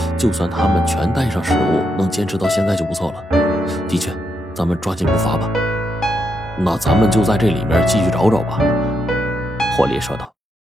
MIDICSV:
0, 0, Header, 1, 2, 480
1, 0, Start_track
1, 0, Key_signature, 2, "major"
1, 0, Tempo, 930233
1, 795, Time_signature, 4, 2, 24, 8
1, 1277, Tempo, 873362
1, 2717, Tempo, 953895
1, 2718, Key_signature, 3, "major"
1, 3197, Tempo, 862069
1, 4637, Tempo, 996678
1, 5117, Tempo, 928793
1, 5438, End_track
2, 0, Start_track
2, 0, Title_t, "Grand piano"
2, 0, Program_c, 0, 0
2, 0, Control_c, 0, 64, 127
2, 0, Note_on_c, 0, 40, 46
2, 0, Note_on_c, 0, 57, 37
2, 0, Note_on_c, 0, 61, 38
2, 0, Note_on_c, 0, 67, 44
2, 0, Note_on_c, 0, 81, 69
2, 282, Note_off_c, 0, 40, 0
2, 286, Note_off_c, 0, 57, 0
2, 289, Note_on_c, 0, 40, 39
2, 294, Note_off_c, 0, 61, 0
2, 294, Note_on_c, 0, 57, 37
2, 297, Note_off_c, 0, 67, 0
2, 302, Note_on_c, 0, 79, 75
2, 304, Note_on_c, 0, 61, 36
2, 307, Note_on_c, 0, 67, 35
2, 310, Note_off_c, 0, 81, 0
2, 760, Note_off_c, 0, 57, 0
2, 761, Note_on_c, 0, 42, 47
2, 766, Note_off_c, 0, 40, 0
2, 768, Note_on_c, 0, 57, 35
2, 773, Note_on_c, 0, 62, 39
2, 774, Note_off_c, 0, 61, 0
2, 775, Note_off_c, 0, 67, 0
2, 777, Note_on_c, 0, 78, 82
2, 779, Note_on_c, 0, 66, 38
2, 787, Note_off_c, 0, 79, 0
2, 804, Control_c, 0, 64, 0
2, 877, Control_c, 0, 64, 127
2, 1259, Note_on_c, 0, 76, 76
2, 1269, Note_off_c, 0, 78, 0
2, 1724, Note_off_c, 0, 42, 0
2, 1728, Note_off_c, 0, 57, 0
2, 1731, Note_off_c, 0, 62, 0
2, 1733, Note_on_c, 0, 42, 49
2, 1734, Note_off_c, 0, 66, 0
2, 1740, Note_on_c, 0, 57, 45
2, 1746, Note_on_c, 0, 62, 44
2, 1746, Note_on_c, 0, 74, 79
2, 1754, Note_on_c, 0, 66, 43
2, 1755, Note_off_c, 0, 76, 0
2, 2469, Note_off_c, 0, 74, 0
2, 2680, Note_off_c, 0, 42, 0
2, 2684, Note_off_c, 0, 57, 0
2, 2687, Note_off_c, 0, 62, 0
2, 2690, Note_off_c, 0, 66, 0
2, 2690, Note_on_c, 0, 33, 48
2, 2699, Note_on_c, 0, 57, 39
2, 2701, Note_on_c, 0, 61, 39
2, 2706, Note_on_c, 0, 73, 80
2, 2708, Note_on_c, 0, 64, 42
2, 2725, Control_c, 0, 64, 0
2, 2799, Control_c, 0, 64, 127
2, 2945, Note_on_c, 0, 71, 77
2, 2949, Note_off_c, 0, 73, 0
2, 3184, Note_on_c, 0, 80, 82
2, 3193, Note_off_c, 0, 71, 0
2, 3641, Note_off_c, 0, 33, 0
2, 3646, Note_off_c, 0, 57, 0
2, 3647, Note_off_c, 0, 61, 0
2, 3651, Note_off_c, 0, 64, 0
2, 3651, Note_on_c, 0, 34, 57
2, 3655, Note_on_c, 0, 54, 41
2, 3661, Note_on_c, 0, 61, 44
2, 3666, Note_on_c, 0, 64, 46
2, 3668, Note_on_c, 0, 78, 74
2, 3670, Note_off_c, 0, 80, 0
2, 3686, Control_c, 0, 64, 0
2, 3774, Control_c, 0, 64, 127
2, 4117, Note_off_c, 0, 34, 0
2, 4122, Note_off_c, 0, 54, 0
2, 4125, Note_on_c, 0, 34, 48
2, 4127, Note_off_c, 0, 61, 0
2, 4129, Note_off_c, 0, 64, 0
2, 4130, Note_on_c, 0, 54, 40
2, 4139, Note_on_c, 0, 61, 35
2, 4141, Note_on_c, 0, 76, 79
2, 4144, Note_off_c, 0, 78, 0
2, 4145, Note_on_c, 0, 64, 36
2, 4601, Note_off_c, 0, 54, 0
2, 4605, Note_on_c, 0, 35, 45
2, 4610, Note_off_c, 0, 34, 0
2, 4610, Note_on_c, 0, 54, 42
2, 4617, Note_off_c, 0, 61, 0
2, 4617, Note_on_c, 0, 74, 66
2, 4618, Note_on_c, 0, 57, 37
2, 4620, Note_off_c, 0, 64, 0
2, 4621, Note_on_c, 0, 62, 44
2, 4633, Note_off_c, 0, 76, 0
2, 4646, Control_c, 0, 64, 0
2, 4715, Control_c, 0, 64, 127
2, 4854, Note_on_c, 0, 71, 67
2, 4864, Note_off_c, 0, 74, 0
2, 5101, Note_on_c, 0, 80, 90
2, 5107, Note_off_c, 0, 71, 0
2, 5438, Note_off_c, 0, 35, 0
2, 5438, Note_off_c, 0, 54, 0
2, 5438, Note_off_c, 0, 57, 0
2, 5438, Note_off_c, 0, 62, 0
2, 5438, Note_off_c, 0, 80, 0
2, 5438, End_track
0, 0, End_of_file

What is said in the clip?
就算他们全带上食物，能坚持到现在就不错了。的确，咱们抓紧步伐吧。那咱们就在这里面继续找找吧。”霍利说道，